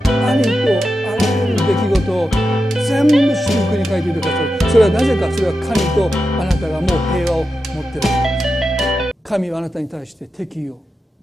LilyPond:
<<
  \new Staff \with { instrumentName = "Electric slide guitar" } { \time 12/8 \key a \dorian \tempo 4. = 53 b'16 d''16 b'16 d''16 a'4 r4 a'8 b'8 d''4. b'8 | a'8 g'2. r4 g''16 e''16 d''16 e''16 d''16 b'16 | }
  \new Staff \with { instrumentName = "Upright piano" } { \time 12/8 \key a \dorian <c' g' b' e''>1. | <g' b' c'' e''>1. | }
  \new Staff \with { instrumentName = "Clean electric guitar" } { \time 12/8 \key a \dorian <a c' g' b'>8 r4 <c' g' b'>8 <a c' g' b'>8 r8 <a c' g' b'>8 r4 <c' g' b'>8 r8 <c' g' b'>8 | <a c' g' b'>8 r4 <c' g' b'>8 <a c' g' b'>8 r8 <a c' g' b'>8 r4 <c' g' b'>8 r8 <c' g' b'>8 | }
  \new Staff \with { instrumentName = "Tonewheel organ" } { \time 12/8 \key a \dorian <cis c' g''>8 <c' g''>1~ <c' g''>4. | <c' g''>1. | }
  \new Staff \with { instrumentName = "Fingered electric bass" } { \clef bass \time 12/8 \key a \dorian a,4. g,4. a,4. fis,4. | e,4. d,4. c,4. b,,4. | }
  \new DrumStaff \with { instrumentName = "Drums" } \drummode { \time 12/8 <bd cymr>8 cymr8 cymr8 <cymr sn>8 cymr8 <bd cymr>8 <bd cymr>8 cymr8 cymr8 <cymr sn>8 cymr8 cymr8 | <bd cymr>8 cymr8 cymr8 <cymr sn>8 cymr8 <bd cymr>8 <bd cymr>8 cymr8 cymr8 <cymr sn>8 cymr8 <cymr sn>8 | }
>>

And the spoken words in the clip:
ありとあらゆる出来事を全部祝福に書いていてくださる。それはなぜかそれは神とあなたがもう平和を持っているからです。神はあなたに対して敵意を